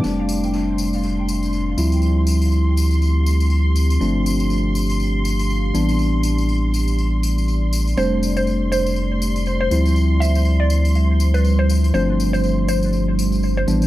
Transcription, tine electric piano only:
X:1
M:4/4
L:1/8
Q:"Swing 16ths" 1/4=121
K:Ddor
V:1 name="Tine electric piano"
[G,A,CD]6- [G,A,CD] [F,G,CE]- | [F,G,CE]8 | [F,A,CD]6- [F,A,CD] [E,G,B,D]- | [E,G,B,D]8 |
[G,A,CD]6- [G,A,CD] [F,G,CE]- | [F,G,CE]8 | [F,A,CD]6- [F,A,CD] [E,G,B,D] |]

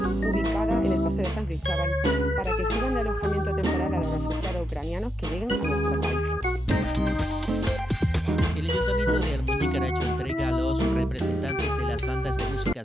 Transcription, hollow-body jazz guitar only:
X:1
M:4/4
L:1/8
Q:"Swing" 1/4=151
K:D#phr
V:1 name="Hollow-body jazz guitar"
[=G,B,C]2 z [G,B,C]3 z2 | z2 [=D,G,CF] z4 z | z2 [D,A,C=G]3 z3 | z3 [G,CFB]3 z2 |
z [=A,=CD] z3 [A,CD] z2 | z [E,G,DF] z3 [E,G,DF] z2 | [D,F,C^E] z4 z [=G,_B,=E] z | [K:Fdor] [F,A,EG] z6 [A,=B,D] |]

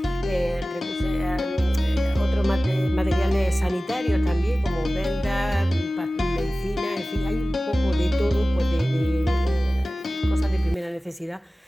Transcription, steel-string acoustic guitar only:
X:1
M:4/4
L:1/16
Q:1/4=156
K:Cphr
V:1 name="Steel-string acoustic guitar"
F2 G4 F2 E6 D2 | C2 E2 D2 C3 C2 E4- E | F2 G4 F2 E4 G4 | F2 E2 D2 C3 C2 E4- E |
F2 G4 F2 E6 D2 | C2 E2 D2 C3 C2 E4- E | F2 G4 F2 E4 G4 |]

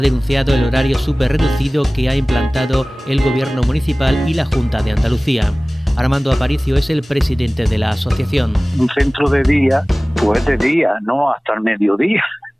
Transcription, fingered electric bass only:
X:1
M:4/4
L:1/16
Q:"Swing 16ths" 1/4=67
K:Abmix
V:1 name="Fingered electric bass" clef=bass
A,,,2 B,,,2 C,, A,,, B,,, z A,,,2 C,, z4 z | D,,2 E,,2 D,, C,, D,, z E,,2 D,, z C,,2 z2 | E,,2 F,,2 G,, E,, F,, z2 E,, G,,2 E,,2 F,,, z |]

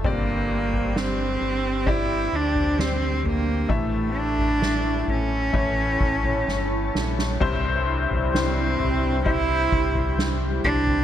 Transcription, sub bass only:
X:1
M:4/4
L:1/16
Q:1/4=65
K:Cmix
V:1 name="Sub bass" clef=bass
G,,,6 G,,,4 D,,6 | A,,,6 A,,,2 A,,,2 A,,,2 G,,,2 B,,,2 | C,,3 C,,3 C,,4 C,,4 C,,2 |]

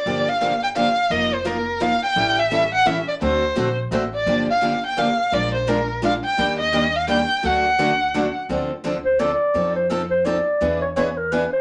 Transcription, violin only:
X:1
M:3/4
L:1/8
Q:"Swing" 1/4=171
K:Gm
V:1 name="Violin"
d f2 g f2 | e c B2 f g- | g =e2 ^f e d | c3 z c d- |
d f2 g f2 | d c B2 f g- | g e2 f g2 | ^f4- f z |
[K:Dm] z6 | z6 | z6 |]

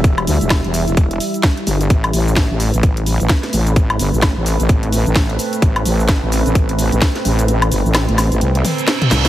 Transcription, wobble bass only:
X:1
M:4/4
L:1/16
Q:"Swing 16ths" 1/4=129
K:Ador
V:1 name="Wobble bass" clef=bass
E,,,2 D,, E,,,2 E,,,2 E,,, E,,,2 z4 G,,,2 | A,,,2 A,,,3 A,,,2 A,,, A,,,3 A,,, z2 A,,,2- | A,,,2 G,,, A,,,2 A,,,2 A,,, A,,,3 A,,, A,,,2 z2 | A,,,2 A,,,3 A,,,2 A,,, A,,,3 A,,, z2 A,,,2- |
A,,,2 G,,, A,,,2 A,,,2 A,,, C,,2 z4 C,,2 |]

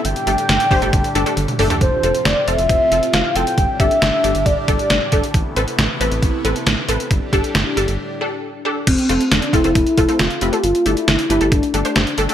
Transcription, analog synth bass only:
X:1
M:4/4
L:1/16
Q:1/4=136
K:Gmix
V:1 name="Analog synth bass" clef=bass
G,,, z G,,, z G,,, z G,,, G,,, G,,, z G,,, z G,,, z G,,, z | F,,, z F,,, z F,,, z F,,, F,,, F,,, z F,,, z F,,, z F,,, z | G,,, z G,,, z G,,, z G,,, G,,, G,,, z G,,, z G,,, z G,,, z | A,,, z A,,, z A,,, z A,,, A,,, A,,, z A,,, z A,,, z A,,, z |
G,,, z G,,, z G,,, z G,,, G,,, z8 | F,,, z F,,, z F,,, z F,,, F,,, F,,, z F,,, z F,,, z F,,, z | G,,, z G,,, z G,,, z G,,, G,,, G,,, z G,,, z G,,, z G,,, z |]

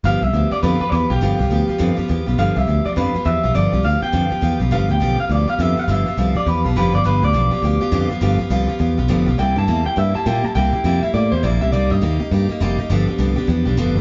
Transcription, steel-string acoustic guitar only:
X:1
M:4/4
L:1/8
Q:"Swing" 1/4=205
K:Gmix
V:1 name="Steel-string acoustic guitar"
[G,,D,F,B,FG] [F,B,FG] [F,B,FG] [F,B,FG] [G,,D,F,B,FG] [F,B,FG] [F,B,FG] [F,B,FG] | [G,,D,F,B,FG] [F,B,FG] [F,B,FG] [F,B,FG] [G,,D,F,B,FG] [F,B,FG] [F,B,FG] [F,B,FG] | [G,,D,F,B,FG] [F,B,FG] [F,B,FG] [F,B,FG] [G,,D,F,B,FG] [F,B,FG] [F,B,FG] [F,B,FG] | [G,,D,F,B,FG] [F,B,FG] [F,B,FG] [F,B,FG] [G,,D,F,B,FG] [F,B,FG] [F,B,FG] [F,B,FG] |
[G,,D,F,B,FG] [F,B,FG] [G,,D,F,B,FG] [F,B,FG] [F,B,FG] [F,B,FG] [G,,D,F,B,FG] [F,B,FG] | [G,,D,F,B,FG] [F,B,FG] [G,,D,F,B,FG] [F,B,FG] [F,B,FG] [F,B,FG] [G,,D,F,B,FG] [F,B,FG] | [G,,D,F,B,FG] [F,B,FG] [G,,D,F,B,FG] [F,B,FG] [F,B,FG] [F,B,FG] [G,,D,F,B,FG] [F,B,FG] | [G,,D,F,B,FG] [F,B,FG] [G,,D,F,B,FG] [F,B,FG] [F,B,FG] [F,B,FG] [G,,D,F,B,FG] [F,B,FG] |
[C,G,_B,EG] [B,EG] [C,G,B,EG] [B,EG] [G,B,EG] [B,EG] [C,G,B,EG] [B,EG] | [C,G,_B,EG] [B,EG] [C,G,B,EG] [B,EG] [G,B,EG] [B,EG] [C,G,B,EG] [B,EG] | [C,G,_B,_EG] [B,EG] [C,G,B,EG] [B,EG] [G,B,EG] [B,EG] [C,G,B,EG] [B,EG] | [G,,D,F,B,DG] [F,B,DG] [G,,D,F,B,DG] [F,B,DG] [F,B,DG] [F,B,DG] [G,,D,F,B,DG] [B,DG] |]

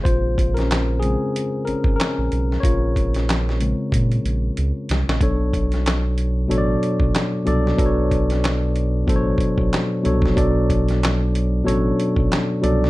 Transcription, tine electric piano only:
X:1
M:4/4
L:1/16
Q:"Swing 16ths" 1/4=93
K:Bm
V:1 name="Tine electric piano"
[^E^B]3 [C^A]3 ^G4 [CA]2 [CA]4 | [^Ec]6 z8 z2 | [B,,F,DAc]6 z2 [B,,F,DAcd]4 z2 [B,,F,DAd]2 | [B,,F,DABc]6 z2 [B,,F,DA=c^c]4 z2 [B,,F,DAc]2 |
[B,,F,DAd]6 z2 [B,,F,CDAc]4 z2 [B,,F,DAd]2 |]
V:2 name="Tine electric piano" clef=bass
z6 [C,^G,^B,]6 z4 | z6 [C,^G,^B,]6 z4 | z16 | z16 |
z16 |]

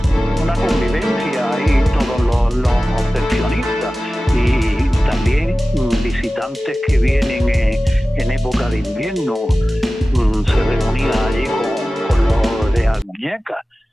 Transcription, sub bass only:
X:1
M:4/4
L:1/8
Q:"Swing 16ths" 1/4=92
K:Aphr
V:1 name="Sub bass" clef=bass
D,,,2 E,,, z2 G,,, z _E,,, | D,,,2 A,,, z2 A,,, z _E,,, | D,,,2 E,,, z2 G,,, z _E,,, | D,,,2 A,,, z2 A,,, z _E,,, |
D,,,2 E,,, z2 G,,, z _E,,, |]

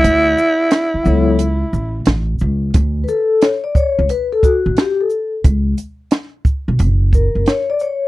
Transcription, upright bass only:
X:1
M:4/4
L:1/16
Q:"Swing 16ths" 1/4=89
K:D
V:1 name="Upright bass" clef=bass
D,,2 z4 C,,4 A,,,2 A,,,2 C,,2 | D,,2 z4 z C,, z3 A,,, z4 | C,,2 z4 z B,,, F,,,3 F,,, z4 |]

